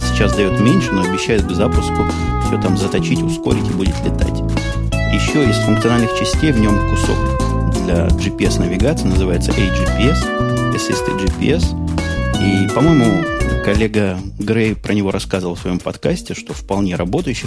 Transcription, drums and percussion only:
0.32 closed hi-hat, shaker
0.68 closed hi-hat, shaker
1.04 closed hi-hat
1.39 kick, closed hi-hat, shaker
1.74 kick, closed hi-hat, shaker
2.09 snare, closed hi-hat
2.45 closed hi-hat
2.80 closed hi-hat, shaker
3.15 closed hi-hat, shaker
3.51 closed hi-hat
3.86 kick, closed hi-hat, shaker
4.21 kick, closed hi-hat, shaker
4.57 snare, closed hi-hat
4.93 closed hi-hat
5.27 snare, closed hi-hat, shaker
5.63 closed hi-hat, shaker
5.98 closed hi-hat
6.33 kick, closed hi-hat, shaker
6.69 closed hi-hat, shaker
7.04 snare, closed hi-hat
7.39 snare, closed hi-hat, shaker
7.74 closed hi-hat, shaker
8.09 kick, closed hi-hat
8.45 closed hi-hat, shaker
8.80 kick, closed hi-hat, shaker
9.15 kick, closed hi-hat, shaker
9.50 snare, closed hi-hat
9.86 snare, closed hi-hat
10.21 closed hi-hat, shaker
10.57 closed hi-hat, shaker
10.92 closed hi-hat
11.27 kick, closed hi-hat, shaker
11.63 kick, closed hi-hat, shaker
11.98 snare, closed hi-hat
12.33 closed hi-hat
12.69 closed hi-hat, shaker
13.04 closed hi-hat, shaker
13.40 closed hi-hat
13.75 kick, closed hi-hat, shaker

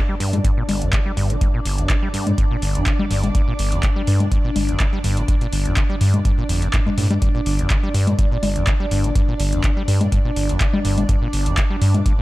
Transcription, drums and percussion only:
0.20 open hi-hat
0.33 closed hi-hat, low conga
0.44 kick, closed hi-hat
0.69 open hi-hat, low conga
0.82 closed hi-hat
0.93 kick, clap, closed hi-hat
1.17 open hi-hat
1.30 closed hi-hat
1.41 kick, closed hi-hat
1.65 open hi-hat
1.78 closed hi-hat
1.90 kick, clap, closed hi-hat
2.14 open hi-hat
2.27 closed hi-hat, low conga
2.38 kick, closed hi-hat
2.62 open hi-hat
2.75 closed hi-hat
2.86 kick, clap, closed hi-hat
2.99 low conga
3.11 open hi-hat
3.24 closed hi-hat, low conga
3.35 kick, closed hi-hat
3.59 open hi-hat
3.72 closed hi-hat
3.83 kick, clap, closed hi-hat
4.07 open hi-hat
4.20 closed hi-hat, low conga
4.32 kick, closed hi-hat
4.56 open hi-hat, low conga
4.69 closed hi-hat
4.80 kick, clap, closed hi-hat
5.04 open hi-hat
5.17 closed hi-hat
5.28 kick, closed hi-hat
5.41 closed hi-hat
5.53 open hi-hat
5.65 closed hi-hat
5.77 kick, clap, closed hi-hat
6.01 open hi-hat
6.14 closed hi-hat, low conga
6.25 kick, closed hi-hat
6.49 open hi-hat
6.62 closed hi-hat
6.73 kick, clap, closed hi-hat
6.86 low conga
6.98 open hi-hat
7.11 closed hi-hat, low conga
7.22 kick, closed hi-hat
7.46 open hi-hat
7.59 closed hi-hat
7.70 kick, clap, closed hi-hat
7.94 open hi-hat
8.07 closed hi-hat, low conga
8.19 kick, closed hi-hat
8.43 open hi-hat, low conga
8.56 closed hi-hat
8.67 kick, clap, closed hi-hat
8.91 open hi-hat
9.04 closed hi-hat
9.15 kick, closed hi-hat
9.40 open hi-hat
9.53 closed hi-hat
9.64 kick, clap, closed hi-hat
9.88 open hi-hat
10.01 closed hi-hat, low conga
10.12 kick, closed hi-hat
10.36 open hi-hat
10.49 closed hi-hat
10.60 kick, clap, closed hi-hat
10.73 low conga
10.85 open hi-hat
10.98 closed hi-hat, low conga
11.09 kick, closed hi-hat
11.33 open hi-hat
11.46 closed hi-hat
11.57 kick, clap, closed hi-hat
11.82 open hi-hat
11.94 closed hi-hat, low conga
12.06 kick, closed hi-hat

